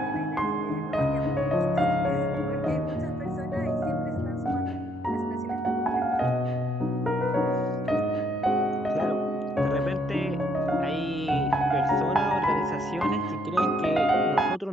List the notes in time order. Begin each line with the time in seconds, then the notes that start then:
Already playing: G#2 D#3 C4 F#5 G#5
0.14 D#3
0.37 C6
0.42 G#3
0.69 D#3
0.93 D#5
0.98 C#2
1.26 G#2
1.37 C#5
1.51 F3 D#5
1.77 G#2 F5
2.05 C#3 C#5
2.34 G#2 C#5
2.64 D#2 D#5
2.96 A#2
3.25 F#3
3.52 A#2 C#5
3.67 D#5
3.82 D#3 F5
4.16 A#2
4.46 F#2 F#5
5.05 G#3 A#3 F#4 A#5
5.49 F#5
5.65 G#3 A#3 F#4 F#5
5.86 G#5
5.94 F#5
6.02 F5
6.12 F#5
6.19 B2 D#5
6.80 F#3 B3 D#4
7.06 A#4
7.21 B4
7.34 F#3 B3 D#4 C#5
7.88 G#2 D#5
8.43 G#3 C4 F#4 F#5
8.85 D#5
9.00 G#3 C4 F#4 D#5
9.57 C#2 C#5
10.13 F3 C#4 D#4
10.40 C#5
10.55 D#5
10.68 F3 C#4 D#4 F5
11.28 C#2 F#5
11.53 G#5
11.61 F#5
11.70 F5
11.79 F#5
11.89 G#3 C#4 F#4 A#5
12.16 G#5
12.31 A#5
12.44 B5
12.48 G#3 C#4 F#4
13.01 G#2 C6
13.57 G#3 C4 F#4 D#6
13.84 D#5
13.96 F5
14.09 F#5
14.14 G#3 C4 F#4
14.38 G#5